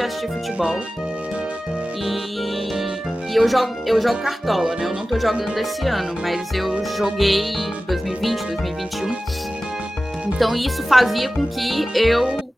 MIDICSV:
0, 0, Header, 1, 6, 480
1, 0, Start_track
1, 0, Key_signature, -3, "major"
1, 0, Tempo, 346021
1, 1351, Time_signature, 4, 2, 24, 8
1, 17218, End_track
2, 0, Start_track
2, 0, Title_t, "Accordion"
2, 0, Program_c, 0, 21
2, 0, Note_on_c, 0, 75, 85
2, 362, Note_off_c, 0, 75, 0
2, 406, Note_on_c, 0, 77, 85
2, 622, Note_off_c, 0, 77, 0
2, 623, Note_on_c, 0, 79, 83
2, 733, Note_off_c, 0, 79, 0
2, 875, Note_on_c, 0, 82, 94
2, 1320, Note_off_c, 0, 82, 0
2, 1342, Note_on_c, 0, 75, 87
2, 2732, Note_off_c, 0, 75, 0
2, 3268, Note_on_c, 0, 70, 85
2, 3493, Note_off_c, 0, 70, 0
2, 3503, Note_on_c, 0, 74, 78
2, 3613, Note_off_c, 0, 74, 0
2, 3747, Note_on_c, 0, 74, 84
2, 4217, Note_on_c, 0, 77, 87
2, 4244, Note_off_c, 0, 74, 0
2, 4328, Note_off_c, 0, 77, 0
2, 4448, Note_on_c, 0, 79, 90
2, 4906, Note_off_c, 0, 79, 0
2, 4938, Note_on_c, 0, 77, 84
2, 5391, Note_off_c, 0, 77, 0
2, 5424, Note_on_c, 0, 75, 88
2, 5534, Note_off_c, 0, 75, 0
2, 5658, Note_on_c, 0, 74, 88
2, 5888, Note_off_c, 0, 74, 0
2, 5891, Note_on_c, 0, 77, 83
2, 6004, Note_off_c, 0, 77, 0
2, 6136, Note_on_c, 0, 74, 89
2, 6813, Note_off_c, 0, 74, 0
2, 7104, Note_on_c, 0, 72, 90
2, 7339, Note_on_c, 0, 75, 90
2, 7355, Note_off_c, 0, 72, 0
2, 7543, Note_off_c, 0, 75, 0
2, 7564, Note_on_c, 0, 75, 90
2, 8043, Note_on_c, 0, 77, 95
2, 8073, Note_off_c, 0, 75, 0
2, 8296, Note_on_c, 0, 79, 89
2, 8305, Note_off_c, 0, 77, 0
2, 8407, Note_off_c, 0, 79, 0
2, 8528, Note_on_c, 0, 80, 89
2, 9015, Note_on_c, 0, 75, 91
2, 9034, Note_off_c, 0, 80, 0
2, 10407, Note_off_c, 0, 75, 0
2, 10962, Note_on_c, 0, 72, 87
2, 11067, Note_off_c, 0, 72, 0
2, 11190, Note_on_c, 0, 75, 86
2, 11298, Note_off_c, 0, 75, 0
2, 11430, Note_on_c, 0, 75, 85
2, 11911, Note_on_c, 0, 77, 95
2, 11924, Note_off_c, 0, 75, 0
2, 12019, Note_off_c, 0, 77, 0
2, 12149, Note_on_c, 0, 79, 91
2, 12257, Note_off_c, 0, 79, 0
2, 12405, Note_on_c, 0, 80, 93
2, 12844, Note_off_c, 0, 80, 0
2, 12876, Note_on_c, 0, 80, 97
2, 14257, Note_off_c, 0, 80, 0
2, 14801, Note_on_c, 0, 72, 80
2, 15019, Note_off_c, 0, 72, 0
2, 15056, Note_on_c, 0, 75, 78
2, 15158, Note_off_c, 0, 75, 0
2, 15278, Note_on_c, 0, 75, 87
2, 15720, Note_off_c, 0, 75, 0
2, 15762, Note_on_c, 0, 77, 90
2, 15867, Note_off_c, 0, 77, 0
2, 16025, Note_on_c, 0, 79, 91
2, 16231, Note_off_c, 0, 79, 0
2, 16263, Note_on_c, 0, 82, 93
2, 16694, Note_off_c, 0, 82, 0
2, 16738, Note_on_c, 0, 75, 93
2, 17218, Note_off_c, 0, 75, 0
2, 17218, End_track
3, 0, Start_track
3, 0, Title_t, "Transistor combo organ"
3, 0, Program_c, 1, 18
3, 0, Note_on_c, 1, 63, 68
3, 0, Note_on_c, 1, 67, 61
3, 0, Note_on_c, 1, 70, 76
3, 250, Note_off_c, 1, 63, 0
3, 252, Note_off_c, 1, 67, 0
3, 256, Note_off_c, 1, 70, 0
3, 862, Note_on_c, 1, 63, 68
3, 868, Note_on_c, 1, 67, 59
3, 875, Note_on_c, 1, 70, 73
3, 1203, Note_off_c, 1, 63, 0
3, 1205, Note_off_c, 1, 67, 0
3, 1209, Note_off_c, 1, 70, 0
3, 1839, Note_on_c, 1, 63, 70
3, 1846, Note_on_c, 1, 67, 62
3, 1850, Note_on_c, 1, 70, 72
3, 2171, Note_off_c, 1, 63, 0
3, 2175, Note_off_c, 1, 67, 0
3, 2177, Note_off_c, 1, 70, 0
3, 2782, Note_on_c, 1, 63, 83
3, 2785, Note_on_c, 1, 67, 74
3, 2788, Note_on_c, 1, 70, 89
3, 3123, Note_off_c, 1, 63, 0
3, 3124, Note_off_c, 1, 67, 0
3, 3126, Note_off_c, 1, 70, 0
3, 3748, Note_on_c, 1, 62, 72
3, 3750, Note_on_c, 1, 65, 64
3, 3754, Note_on_c, 1, 70, 75
3, 4086, Note_off_c, 1, 62, 0
3, 4087, Note_off_c, 1, 65, 0
3, 4089, Note_off_c, 1, 70, 0
3, 4696, Note_on_c, 1, 62, 69
3, 4703, Note_on_c, 1, 65, 63
3, 4705, Note_on_c, 1, 70, 78
3, 5040, Note_off_c, 1, 62, 0
3, 5044, Note_off_c, 1, 65, 0
3, 5044, Note_off_c, 1, 70, 0
3, 5672, Note_on_c, 1, 62, 67
3, 5682, Note_on_c, 1, 65, 63
3, 5685, Note_on_c, 1, 67, 74
3, 6008, Note_off_c, 1, 62, 0
3, 6013, Note_off_c, 1, 65, 0
3, 6014, Note_off_c, 1, 67, 0
3, 6623, Note_on_c, 1, 62, 65
3, 6629, Note_on_c, 1, 65, 63
3, 6633, Note_on_c, 1, 70, 75
3, 6964, Note_off_c, 1, 62, 0
3, 6966, Note_off_c, 1, 65, 0
3, 6969, Note_off_c, 1, 70, 0
3, 7586, Note_on_c, 1, 63, 66
3, 7597, Note_on_c, 1, 68, 61
3, 7601, Note_on_c, 1, 72, 76
3, 7925, Note_off_c, 1, 63, 0
3, 7930, Note_off_c, 1, 68, 0
3, 7933, Note_off_c, 1, 72, 0
3, 8558, Note_on_c, 1, 63, 68
3, 8562, Note_on_c, 1, 68, 66
3, 8571, Note_on_c, 1, 72, 76
3, 8891, Note_off_c, 1, 63, 0
3, 8893, Note_off_c, 1, 68, 0
3, 8897, Note_off_c, 1, 72, 0
3, 9509, Note_on_c, 1, 63, 69
3, 9520, Note_on_c, 1, 68, 59
3, 9526, Note_on_c, 1, 75, 75
3, 9846, Note_off_c, 1, 63, 0
3, 9851, Note_off_c, 1, 68, 0
3, 9855, Note_off_c, 1, 75, 0
3, 10472, Note_on_c, 1, 63, 78
3, 10475, Note_on_c, 1, 68, 77
3, 10480, Note_on_c, 1, 74, 90
3, 10807, Note_off_c, 1, 63, 0
3, 10809, Note_off_c, 1, 68, 0
3, 10811, Note_off_c, 1, 74, 0
3, 11433, Note_on_c, 1, 63, 64
3, 11441, Note_on_c, 1, 68, 66
3, 11441, Note_on_c, 1, 72, 76
3, 11768, Note_off_c, 1, 63, 0
3, 11772, Note_off_c, 1, 68, 0
3, 11772, Note_off_c, 1, 72, 0
3, 12401, Note_on_c, 1, 63, 73
3, 12407, Note_on_c, 1, 68, 64
3, 12408, Note_on_c, 1, 72, 74
3, 12732, Note_off_c, 1, 63, 0
3, 12734, Note_off_c, 1, 68, 0
3, 12735, Note_off_c, 1, 72, 0
3, 13349, Note_on_c, 1, 63, 68
3, 13354, Note_on_c, 1, 68, 64
3, 13360, Note_on_c, 1, 72, 76
3, 13685, Note_off_c, 1, 63, 0
3, 13688, Note_off_c, 1, 68, 0
3, 13691, Note_off_c, 1, 72, 0
3, 14309, Note_on_c, 1, 63, 81
3, 14313, Note_on_c, 1, 68, 71
3, 14319, Note_on_c, 1, 72, 87
3, 14645, Note_off_c, 1, 63, 0
3, 14647, Note_off_c, 1, 68, 0
3, 14650, Note_off_c, 1, 72, 0
3, 15257, Note_on_c, 1, 63, 70
3, 15261, Note_on_c, 1, 70, 79
3, 15263, Note_on_c, 1, 67, 61
3, 15599, Note_off_c, 1, 63, 0
3, 15601, Note_off_c, 1, 70, 0
3, 15602, Note_off_c, 1, 67, 0
3, 16221, Note_on_c, 1, 63, 64
3, 16228, Note_on_c, 1, 67, 61
3, 16233, Note_on_c, 1, 70, 75
3, 16561, Note_off_c, 1, 63, 0
3, 16565, Note_off_c, 1, 67, 0
3, 16567, Note_off_c, 1, 70, 0
3, 17218, End_track
4, 0, Start_track
4, 0, Title_t, "Bassoon"
4, 0, Program_c, 2, 70
4, 0, Note_on_c, 2, 39, 85
4, 199, Note_off_c, 2, 39, 0
4, 394, Note_on_c, 2, 46, 101
4, 777, Note_off_c, 2, 46, 0
4, 866, Note_on_c, 2, 46, 83
4, 1060, Note_off_c, 2, 46, 0
4, 1349, Note_on_c, 2, 39, 85
4, 2118, Note_off_c, 2, 39, 0
4, 2314, Note_on_c, 2, 46, 100
4, 2697, Note_off_c, 2, 46, 0
4, 2803, Note_on_c, 2, 46, 88
4, 2990, Note_off_c, 2, 46, 0
4, 3277, Note_on_c, 2, 39, 91
4, 4043, Note_off_c, 2, 39, 0
4, 4240, Note_on_c, 2, 41, 100
4, 4621, Note_off_c, 2, 41, 0
4, 4720, Note_on_c, 2, 41, 85
4, 4909, Note_off_c, 2, 41, 0
4, 5208, Note_on_c, 2, 39, 91
4, 5671, Note_off_c, 2, 39, 0
4, 6159, Note_on_c, 2, 41, 95
4, 6541, Note_off_c, 2, 41, 0
4, 6641, Note_on_c, 2, 41, 82
4, 6829, Note_off_c, 2, 41, 0
4, 7105, Note_on_c, 2, 39, 89
4, 7876, Note_off_c, 2, 39, 0
4, 8069, Note_on_c, 2, 51, 94
4, 8454, Note_off_c, 2, 51, 0
4, 8550, Note_on_c, 2, 51, 83
4, 8743, Note_off_c, 2, 51, 0
4, 9025, Note_on_c, 2, 39, 85
4, 9795, Note_off_c, 2, 39, 0
4, 9993, Note_on_c, 2, 51, 99
4, 10376, Note_off_c, 2, 51, 0
4, 10475, Note_on_c, 2, 51, 84
4, 10665, Note_off_c, 2, 51, 0
4, 10952, Note_on_c, 2, 39, 84
4, 11719, Note_off_c, 2, 39, 0
4, 11913, Note_on_c, 2, 51, 105
4, 12296, Note_off_c, 2, 51, 0
4, 12390, Note_on_c, 2, 51, 88
4, 12582, Note_off_c, 2, 51, 0
4, 12871, Note_on_c, 2, 39, 88
4, 13340, Note_off_c, 2, 39, 0
4, 13826, Note_on_c, 2, 51, 101
4, 14212, Note_off_c, 2, 51, 0
4, 14310, Note_on_c, 2, 51, 80
4, 14502, Note_off_c, 2, 51, 0
4, 14793, Note_on_c, 2, 39, 85
4, 15559, Note_off_c, 2, 39, 0
4, 15749, Note_on_c, 2, 46, 98
4, 16133, Note_off_c, 2, 46, 0
4, 16230, Note_on_c, 2, 46, 88
4, 16421, Note_off_c, 2, 46, 0
4, 16706, Note_on_c, 2, 39, 89
4, 17218, Note_off_c, 2, 39, 0
4, 17218, End_track
5, 0, Start_track
5, 0, Title_t, "Two-headed folk drums"
5, 7106, Note_on_c, 9, 36, 77
5, 7108, Note_on_c, 9, 37, 79
5, 7244, Note_off_c, 9, 36, 0
5, 7246, Note_off_c, 9, 37, 0
5, 7587, Note_on_c, 9, 37, 77
5, 7726, Note_off_c, 9, 37, 0
5, 7824, Note_on_c, 9, 37, 80
5, 7963, Note_off_c, 9, 37, 0
5, 8067, Note_on_c, 9, 36, 85
5, 8069, Note_on_c, 9, 37, 78
5, 8206, Note_off_c, 9, 36, 0
5, 8208, Note_off_c, 9, 37, 0
5, 8552, Note_on_c, 9, 37, 77
5, 8691, Note_off_c, 9, 37, 0
5, 8782, Note_on_c, 9, 37, 74
5, 8920, Note_off_c, 9, 37, 0
5, 9022, Note_on_c, 9, 37, 76
5, 9027, Note_on_c, 9, 36, 75
5, 9161, Note_off_c, 9, 37, 0
5, 9165, Note_off_c, 9, 36, 0
5, 9513, Note_on_c, 9, 37, 79
5, 9652, Note_off_c, 9, 37, 0
5, 9762, Note_on_c, 9, 37, 80
5, 9901, Note_off_c, 9, 37, 0
5, 9988, Note_on_c, 9, 37, 82
5, 9991, Note_on_c, 9, 36, 85
5, 10127, Note_off_c, 9, 37, 0
5, 10130, Note_off_c, 9, 36, 0
5, 10469, Note_on_c, 9, 37, 78
5, 10608, Note_off_c, 9, 37, 0
5, 10709, Note_on_c, 9, 37, 76
5, 10848, Note_off_c, 9, 37, 0
5, 10946, Note_on_c, 9, 37, 80
5, 10950, Note_on_c, 9, 36, 77
5, 11084, Note_off_c, 9, 37, 0
5, 11088, Note_off_c, 9, 36, 0
5, 11425, Note_on_c, 9, 37, 74
5, 11563, Note_off_c, 9, 37, 0
5, 11660, Note_on_c, 9, 37, 81
5, 11799, Note_off_c, 9, 37, 0
5, 11911, Note_on_c, 9, 36, 76
5, 11911, Note_on_c, 9, 37, 80
5, 12049, Note_off_c, 9, 36, 0
5, 12049, Note_off_c, 9, 37, 0
5, 12389, Note_on_c, 9, 37, 77
5, 12528, Note_off_c, 9, 37, 0
5, 12627, Note_on_c, 9, 37, 76
5, 12765, Note_off_c, 9, 37, 0
5, 12864, Note_on_c, 9, 36, 79
5, 12864, Note_on_c, 9, 37, 75
5, 13002, Note_off_c, 9, 36, 0
5, 13003, Note_off_c, 9, 37, 0
5, 13349, Note_on_c, 9, 37, 74
5, 13488, Note_off_c, 9, 37, 0
5, 13589, Note_on_c, 9, 37, 76
5, 13728, Note_off_c, 9, 37, 0
5, 13831, Note_on_c, 9, 36, 82
5, 13834, Note_on_c, 9, 37, 84
5, 13969, Note_off_c, 9, 36, 0
5, 13972, Note_off_c, 9, 37, 0
5, 14312, Note_on_c, 9, 36, 67
5, 14319, Note_on_c, 9, 37, 79
5, 14450, Note_off_c, 9, 36, 0
5, 14457, Note_off_c, 9, 37, 0
5, 14550, Note_on_c, 9, 37, 75
5, 14689, Note_off_c, 9, 37, 0
5, 14789, Note_on_c, 9, 36, 74
5, 14792, Note_on_c, 9, 37, 81
5, 14928, Note_off_c, 9, 36, 0
5, 14931, Note_off_c, 9, 37, 0
5, 15281, Note_on_c, 9, 37, 77
5, 15420, Note_off_c, 9, 37, 0
5, 15514, Note_on_c, 9, 37, 82
5, 15653, Note_off_c, 9, 37, 0
5, 15750, Note_on_c, 9, 36, 78
5, 15754, Note_on_c, 9, 37, 81
5, 15888, Note_off_c, 9, 36, 0
5, 15892, Note_off_c, 9, 37, 0
5, 16240, Note_on_c, 9, 37, 77
5, 16379, Note_off_c, 9, 37, 0
5, 16465, Note_on_c, 9, 37, 77
5, 16604, Note_off_c, 9, 37, 0
5, 16701, Note_on_c, 9, 37, 74
5, 16705, Note_on_c, 9, 36, 80
5, 16840, Note_off_c, 9, 37, 0
5, 16843, Note_off_c, 9, 36, 0
5, 17218, End_track
6, 0, Start_track
6, 0, Title_t, "Drums"
6, 168, Note_on_c, 9, 73, 63
6, 307, Note_off_c, 9, 73, 0
6, 387, Note_on_c, 9, 63, 33
6, 387, Note_on_c, 9, 64, 79
6, 401, Note_on_c, 9, 74, 67
6, 525, Note_off_c, 9, 63, 0
6, 525, Note_off_c, 9, 64, 0
6, 540, Note_off_c, 9, 74, 0
6, 864, Note_on_c, 9, 63, 78
6, 881, Note_on_c, 9, 73, 68
6, 1003, Note_off_c, 9, 63, 0
6, 1020, Note_off_c, 9, 73, 0
6, 1121, Note_on_c, 9, 73, 67
6, 1260, Note_off_c, 9, 73, 0
6, 1342, Note_on_c, 9, 63, 34
6, 1342, Note_on_c, 9, 64, 64
6, 1367, Note_on_c, 9, 74, 65
6, 1480, Note_off_c, 9, 63, 0
6, 1480, Note_off_c, 9, 64, 0
6, 1506, Note_off_c, 9, 74, 0
6, 1824, Note_on_c, 9, 63, 90
6, 1835, Note_on_c, 9, 73, 66
6, 1962, Note_off_c, 9, 63, 0
6, 1973, Note_off_c, 9, 73, 0
6, 2073, Note_on_c, 9, 73, 64
6, 2212, Note_off_c, 9, 73, 0
6, 2311, Note_on_c, 9, 63, 35
6, 2311, Note_on_c, 9, 64, 81
6, 2323, Note_on_c, 9, 74, 65
6, 2450, Note_off_c, 9, 63, 0
6, 2450, Note_off_c, 9, 64, 0
6, 2462, Note_off_c, 9, 74, 0
6, 2785, Note_on_c, 9, 63, 82
6, 2799, Note_on_c, 9, 73, 70
6, 2924, Note_off_c, 9, 63, 0
6, 2938, Note_off_c, 9, 73, 0
6, 3022, Note_on_c, 9, 73, 70
6, 3161, Note_off_c, 9, 73, 0
6, 3267, Note_on_c, 9, 63, 31
6, 3270, Note_on_c, 9, 74, 69
6, 3406, Note_off_c, 9, 63, 0
6, 3408, Note_off_c, 9, 74, 0
6, 3749, Note_on_c, 9, 63, 96
6, 3762, Note_on_c, 9, 73, 69
6, 3887, Note_off_c, 9, 63, 0
6, 3900, Note_off_c, 9, 73, 0
6, 3989, Note_on_c, 9, 73, 66
6, 4128, Note_off_c, 9, 73, 0
6, 4224, Note_on_c, 9, 63, 35
6, 4224, Note_on_c, 9, 64, 81
6, 4231, Note_on_c, 9, 74, 69
6, 4362, Note_off_c, 9, 63, 0
6, 4362, Note_off_c, 9, 64, 0
6, 4369, Note_off_c, 9, 74, 0
6, 4712, Note_on_c, 9, 63, 85
6, 4715, Note_on_c, 9, 73, 72
6, 4851, Note_off_c, 9, 63, 0
6, 4854, Note_off_c, 9, 73, 0
6, 4961, Note_on_c, 9, 73, 66
6, 5099, Note_off_c, 9, 73, 0
6, 5193, Note_on_c, 9, 63, 33
6, 5200, Note_on_c, 9, 74, 68
6, 5332, Note_off_c, 9, 63, 0
6, 5339, Note_off_c, 9, 74, 0
6, 5432, Note_on_c, 9, 63, 67
6, 5571, Note_off_c, 9, 63, 0
6, 5667, Note_on_c, 9, 63, 92
6, 5675, Note_on_c, 9, 73, 67
6, 5806, Note_off_c, 9, 63, 0
6, 5814, Note_off_c, 9, 73, 0
6, 5905, Note_on_c, 9, 73, 67
6, 6044, Note_off_c, 9, 73, 0
6, 6146, Note_on_c, 9, 74, 67
6, 6152, Note_on_c, 9, 63, 32
6, 6152, Note_on_c, 9, 64, 78
6, 6284, Note_off_c, 9, 74, 0
6, 6291, Note_off_c, 9, 63, 0
6, 6291, Note_off_c, 9, 64, 0
6, 6622, Note_on_c, 9, 73, 68
6, 6631, Note_on_c, 9, 63, 81
6, 6761, Note_off_c, 9, 73, 0
6, 6770, Note_off_c, 9, 63, 0
6, 6847, Note_on_c, 9, 73, 65
6, 6986, Note_off_c, 9, 73, 0
6, 7096, Note_on_c, 9, 74, 67
6, 7114, Note_on_c, 9, 63, 33
6, 7235, Note_off_c, 9, 74, 0
6, 7253, Note_off_c, 9, 63, 0
6, 7589, Note_on_c, 9, 73, 68
6, 7592, Note_on_c, 9, 63, 88
6, 7727, Note_off_c, 9, 73, 0
6, 7731, Note_off_c, 9, 63, 0
6, 7828, Note_on_c, 9, 73, 65
6, 7967, Note_off_c, 9, 73, 0
6, 8064, Note_on_c, 9, 74, 69
6, 8074, Note_on_c, 9, 63, 35
6, 8074, Note_on_c, 9, 64, 79
6, 8203, Note_off_c, 9, 74, 0
6, 8213, Note_off_c, 9, 63, 0
6, 8213, Note_off_c, 9, 64, 0
6, 8549, Note_on_c, 9, 73, 69
6, 8555, Note_on_c, 9, 63, 80
6, 8687, Note_off_c, 9, 73, 0
6, 8693, Note_off_c, 9, 63, 0
6, 8799, Note_on_c, 9, 73, 71
6, 8938, Note_off_c, 9, 73, 0
6, 9034, Note_on_c, 9, 63, 33
6, 9038, Note_on_c, 9, 74, 68
6, 9172, Note_off_c, 9, 63, 0
6, 9176, Note_off_c, 9, 74, 0
6, 9506, Note_on_c, 9, 63, 93
6, 9520, Note_on_c, 9, 73, 73
6, 9645, Note_off_c, 9, 63, 0
6, 9659, Note_off_c, 9, 73, 0
6, 9754, Note_on_c, 9, 63, 68
6, 9761, Note_on_c, 9, 73, 67
6, 9893, Note_off_c, 9, 63, 0
6, 9899, Note_off_c, 9, 73, 0
6, 9988, Note_on_c, 9, 74, 67
6, 9992, Note_on_c, 9, 63, 34
6, 9992, Note_on_c, 9, 64, 81
6, 10127, Note_off_c, 9, 74, 0
6, 10130, Note_off_c, 9, 63, 0
6, 10130, Note_off_c, 9, 64, 0
6, 10468, Note_on_c, 9, 63, 82
6, 10468, Note_on_c, 9, 64, 68
6, 10479, Note_on_c, 9, 73, 71
6, 10607, Note_off_c, 9, 63, 0
6, 10607, Note_off_c, 9, 64, 0
6, 10618, Note_off_c, 9, 73, 0
6, 10721, Note_on_c, 9, 73, 72
6, 10860, Note_off_c, 9, 73, 0
6, 10948, Note_on_c, 9, 63, 34
6, 10957, Note_on_c, 9, 74, 66
6, 11087, Note_off_c, 9, 63, 0
6, 11096, Note_off_c, 9, 74, 0
6, 11183, Note_on_c, 9, 63, 69
6, 11322, Note_off_c, 9, 63, 0
6, 11420, Note_on_c, 9, 63, 89
6, 11435, Note_on_c, 9, 73, 66
6, 11559, Note_off_c, 9, 63, 0
6, 11574, Note_off_c, 9, 73, 0
6, 11663, Note_on_c, 9, 63, 69
6, 11678, Note_on_c, 9, 73, 70
6, 11802, Note_off_c, 9, 63, 0
6, 11816, Note_off_c, 9, 73, 0
6, 11908, Note_on_c, 9, 63, 35
6, 11908, Note_on_c, 9, 64, 82
6, 11927, Note_on_c, 9, 74, 69
6, 12046, Note_off_c, 9, 63, 0
6, 12046, Note_off_c, 9, 64, 0
6, 12066, Note_off_c, 9, 74, 0
6, 12383, Note_on_c, 9, 63, 82
6, 12404, Note_on_c, 9, 73, 73
6, 12522, Note_off_c, 9, 63, 0
6, 12543, Note_off_c, 9, 73, 0
6, 12642, Note_on_c, 9, 73, 69
6, 12780, Note_off_c, 9, 73, 0
6, 12867, Note_on_c, 9, 63, 34
6, 12874, Note_on_c, 9, 74, 69
6, 13006, Note_off_c, 9, 63, 0
6, 13012, Note_off_c, 9, 74, 0
6, 13101, Note_on_c, 9, 63, 68
6, 13240, Note_off_c, 9, 63, 0
6, 13346, Note_on_c, 9, 63, 89
6, 13360, Note_on_c, 9, 73, 67
6, 13485, Note_off_c, 9, 63, 0
6, 13499, Note_off_c, 9, 73, 0
6, 13589, Note_on_c, 9, 63, 71
6, 13596, Note_on_c, 9, 73, 68
6, 13727, Note_off_c, 9, 63, 0
6, 13735, Note_off_c, 9, 73, 0
6, 13828, Note_on_c, 9, 74, 71
6, 13967, Note_off_c, 9, 74, 0
6, 14064, Note_on_c, 9, 64, 87
6, 14203, Note_off_c, 9, 64, 0
6, 14298, Note_on_c, 9, 64, 75
6, 14311, Note_on_c, 9, 73, 68
6, 14437, Note_off_c, 9, 64, 0
6, 14449, Note_off_c, 9, 73, 0
6, 14539, Note_on_c, 9, 64, 77
6, 14550, Note_on_c, 9, 73, 68
6, 14678, Note_off_c, 9, 64, 0
6, 14689, Note_off_c, 9, 73, 0
6, 14783, Note_on_c, 9, 63, 32
6, 14795, Note_on_c, 9, 74, 69
6, 14922, Note_off_c, 9, 63, 0
6, 14933, Note_off_c, 9, 74, 0
6, 15025, Note_on_c, 9, 63, 66
6, 15163, Note_off_c, 9, 63, 0
6, 15268, Note_on_c, 9, 63, 88
6, 15270, Note_on_c, 9, 73, 66
6, 15407, Note_off_c, 9, 63, 0
6, 15409, Note_off_c, 9, 73, 0
6, 15511, Note_on_c, 9, 63, 65
6, 15513, Note_on_c, 9, 73, 69
6, 15649, Note_off_c, 9, 63, 0
6, 15652, Note_off_c, 9, 73, 0
6, 15745, Note_on_c, 9, 74, 68
6, 15755, Note_on_c, 9, 63, 32
6, 15755, Note_on_c, 9, 64, 85
6, 15884, Note_off_c, 9, 74, 0
6, 15894, Note_off_c, 9, 63, 0
6, 15894, Note_off_c, 9, 64, 0
6, 16231, Note_on_c, 9, 73, 74
6, 16236, Note_on_c, 9, 63, 85
6, 16369, Note_off_c, 9, 73, 0
6, 16375, Note_off_c, 9, 63, 0
6, 16474, Note_on_c, 9, 73, 66
6, 16613, Note_off_c, 9, 73, 0
6, 16705, Note_on_c, 9, 74, 66
6, 16716, Note_on_c, 9, 63, 34
6, 16844, Note_off_c, 9, 74, 0
6, 16854, Note_off_c, 9, 63, 0
6, 17218, End_track
0, 0, End_of_file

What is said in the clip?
assistir futebol. E, e eu jogo, eu jogo cartola, né? Eu não tô jogando esse ano, mas eu joguei 2020, 2021. Então, isso fazia com que eu,